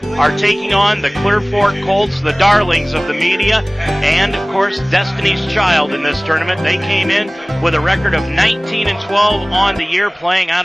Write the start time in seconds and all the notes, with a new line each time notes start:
Already playing: G1 G2 D3 G3 B3 G4
0.03 A4
0.24 D3 G3 B3 D4 G4 D5 G5
0.48 B3 G4 A4
0.69 D2 D3 B4
1.15 A1 D3 G3 B3 D4 G4 D5 G5
1.39 B3 G4
1.60 G1 D3 G3 B3 D4 G4 D5 G5
2.06 F1 F2
2.29 E5
2.50 F3 A3 C4 F4 C5 F5 A5
2.75 D5
2.95 F3 A3 C4 F4 C5 A5
3.19 C4 F4 A4
3.41 G1 G2 B4
3.67 D5
3.86 D3 G3 B3 D4 G4 D5 G5
4.12 F5
4.31 D3 G3 B3 D4 G4 D5 G5
4.55 B3 G4
4.76 C2 C3 C4
5.02 G3
5.21 E3 G3 C4 E4
5.45 C4 E4 G4
5.67 E3 G3 C4 E4 C5
5.90 C4 E4 D5
6.12 G2 G3 E5
6.37 C4 F5
6.57 E3 G3 C4 E4 G5
6.82 C4 G#5
7.03 E3 G3 C4 E4 G5
7.27 C4 E4 G4 F5
7.49 C2 C3 C4 E5
7.72 F5
7.94 E3 G3 C4 E4 G5
8.18 C4 E4 G4 G#5
8.40 E3 G3 C4 E4 G5
8.64 E4 F5
8.85 G2 G3 E5
9.09 E4 G5
9.29 G1 E3 G3 C4 E4 A5
9.53 E4 G4 F#5
9.75 A1 E3 G3 E4 G5